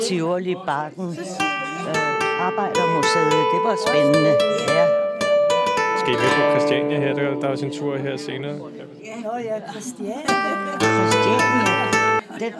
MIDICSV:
0, 0, Header, 1, 2, 480
1, 0, Start_track
1, 0, Tempo, 1063830
1, 865, Tempo, 1086957
1, 1828, Time_signature, 4, 2, 24, 8
1, 2305, Tempo, 1109057
1, 2785, Tempo, 1153846
1, 3745, Tempo, 1102941
1, 5311, End_track
2, 0, Start_track
2, 0, Title_t, "Guzheng"
2, 0, Program_c, 0, 107
2, 0, Note_on_c, 0, 55, 46
2, 380, Note_off_c, 0, 55, 0
2, 630, Note_on_c, 0, 67, 64
2, 876, Note_on_c, 0, 69, 64
2, 990, Note_off_c, 0, 67, 0
2, 992, Note_on_c, 0, 67, 53
2, 1232, Note_on_c, 0, 71, 63
2, 1354, Note_off_c, 0, 69, 0
2, 1356, Note_on_c, 0, 69, 67
2, 1478, Note_off_c, 0, 71, 0
2, 1480, Note_on_c, 0, 71, 63
2, 1725, Note_on_c, 0, 74, 72
2, 1843, Note_off_c, 0, 74, 0
2, 1845, Note_on_c, 0, 74, 69
2, 1960, Note_on_c, 0, 76, 60
2, 2032, Note_off_c, 0, 67, 0
2, 2040, Note_off_c, 0, 76, 0
2, 2042, Note_on_c, 0, 76, 42
2, 2082, Note_off_c, 0, 74, 0
2, 2084, Note_on_c, 0, 74, 67
2, 2316, Note_off_c, 0, 74, 0
2, 2318, Note_on_c, 0, 74, 63
2, 2324, Note_off_c, 0, 69, 0
2, 2381, Note_off_c, 0, 71, 0
2, 2443, Note_on_c, 0, 71, 62
2, 2513, Note_off_c, 0, 71, 0
2, 2515, Note_on_c, 0, 71, 47
2, 2561, Note_on_c, 0, 69, 59
2, 2717, Note_on_c, 0, 62, 26
2, 2739, Note_on_c, 0, 64, 28
2, 2747, Note_on_c, 0, 67, 32
2, 2761, Note_off_c, 0, 69, 0
2, 2763, Note_on_c, 0, 69, 36
2, 2774, Note_off_c, 0, 71, 0
2, 2775, Note_on_c, 0, 71, 38
2, 2783, Note_on_c, 0, 50, 43
2, 2792, Note_off_c, 0, 76, 0
2, 2793, Note_off_c, 0, 74, 0
2, 2795, Note_on_c, 0, 74, 60
2, 3563, Note_off_c, 0, 74, 0
2, 3626, Note_off_c, 0, 71, 0
2, 3676, Note_off_c, 0, 69, 0
2, 3729, Note_off_c, 0, 67, 0
2, 3829, Note_off_c, 0, 64, 0
2, 3890, Note_off_c, 0, 62, 0
2, 4230, Note_off_c, 0, 50, 0
2, 4479, Note_on_c, 0, 67, 80
2, 4706, Note_on_c, 0, 45, 54
2, 4718, Note_on_c, 0, 69, 77
2, 4841, Note_on_c, 0, 71, 87
2, 4960, Note_off_c, 0, 69, 0
2, 4961, Note_on_c, 0, 69, 88
2, 5076, Note_off_c, 0, 67, 0
2, 5078, Note_on_c, 0, 67, 73
2, 5193, Note_off_c, 0, 69, 0
2, 5195, Note_on_c, 0, 69, 92
2, 5311, Note_off_c, 0, 45, 0
2, 5311, Note_off_c, 0, 67, 0
2, 5311, Note_off_c, 0, 69, 0
2, 5311, Note_off_c, 0, 71, 0
2, 5311, End_track
0, 0, End_of_file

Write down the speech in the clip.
Tivoli, Bakken, øh, Arbejdermuseet. Det var spændende. Ja. Skal I med på Christiania her? Der, der er også en tur her senere. Nå ja, Christiania. Christiania, den